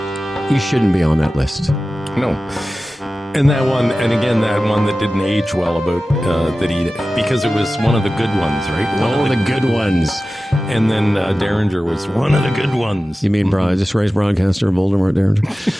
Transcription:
Already playing: G2 G4
0.36 darbuka tek
1.24 darbuka tek
1.68 G2, darbuka dum
2.56 darbuka tek
2.79 darbuka ka
3.00 G2, darbuka ka
3.45 G2 D#5, darbuka dum
3.89 D5
4.34 C5
4.77 darbuka tek
5.23 D5
5.66 C5, darbuka tek
5.88 A#4
6.09 F2 C5, darbuka dum
6.47 D#5
6.54 D5
6.98 G2 D#5, darbuka tek
7.21 darbuka ka
7.42 D3 F5, darbuka ka
7.80 G#5
7.86 G2 G5, darbuka dum
9.20 darbuka tek
10.08 darbuka tek
10.52 G2, darbuka dum
10.97 darbuka ka
11.41 darbuka tek
11.63 darbuka ka
11.85 G2, darbuka ka
12.29 G2 G5, darbuka dum

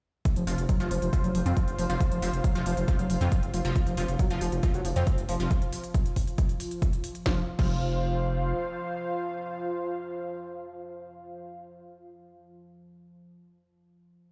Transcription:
0.25 F3 F4, kick, closed hi-hat
0.34 F1 F3 C5, closed hi-hat
0.47 F1 C3 F3 F4, open hi-hat
0.58 F1, closed hi-hat
0.69 F#3, kick, closed hi-hat
0.80 F1 C3 F3 F4, closed hi-hat
0.91 F1 F3, open hi-hat
1.02 F1 F3, closed hi-hat
1.13 C3 F3 F4, kick, closed hi-hat
1.24 F1 F#3 F5, closed hi-hat
1.35 F1 F3, open hi-hat
1.46 F2 C3 F3 C4 F4, closed hi-hat
1.57 F3, kick, closed hi-hat
1.68 F1, closed hi-hat
1.78 F1 F3, open hi-hat
1.89 F1 C3 F3 F4, closed hi-hat
2.00 kick, closed hi-hat
2.11 F1 F3, closed hi-hat
2.22 F1 C3 F3 F4, open hi-hat
2.33 F1, closed hi-hat
2.44 F#3, kick, closed hi-hat
2.55 F1 C3 F3 F4, closed hi-hat
2.66 F1 F3, open hi-hat
2.77 F1 F3, closed hi-hat
2.88 C3 F3 F4, kick, closed hi-hat
2.99 F1 F#3, closed hi-hat
3.10 F1 F3, open hi-hat
3.21 F2 C3 F3 C4 F4, closed hi-hat
3.32 F3, kick, closed hi-hat
3.43 F1, closed hi-hat
3.54 F1 F3, open hi-hat
3.65 F1 C3 F3 F4, closed hi-hat
3.76 kick, closed hi-hat
3.87 F1 F3, closed hi-hat
3.97 F1 C3 F3 F4, open hi-hat
4.08 F1, closed hi-hat
4.19 F#3, kick, closed hi-hat
4.30 F1 C3 F3 F4, closed hi-hat
4.41 F1 F3, open hi-hat
4.52 F1 F3, closed hi-hat
4.63 C3 F3 F4, kick, closed hi-hat
4.74 F1 F#3, closed hi-hat
4.85 F1 F3, open hi-hat
4.96 F2 C3 F3 C4 F4, closed hi-hat
5.07 F3, kick, closed hi-hat
5.18 F1, closed hi-hat
5.29 F1 F3, open hi-hat
5.40 F1 C3 F3 F4, closed hi-hat
5.51 kick, closed hi-hat
5.62 closed hi-hat
5.73 open hi-hat
5.84 closed hi-hat
5.94 kick, closed hi-hat
6.06 closed hi-hat
6.16 kick, open hi-hat
6.27 closed hi-hat
6.38 kick, closed hi-hat
6.49 closed hi-hat
6.60 open hi-hat
6.71 closed hi-hat
6.82 kick, closed hi-hat
6.93 closed hi-hat
7.04 open hi-hat
7.15 closed hi-hat
7.26 F1 C3 F3 F4, kick, snare
7.33 C5
7.39 F5
7.59 F1 C3 F3 F4, kick, crash

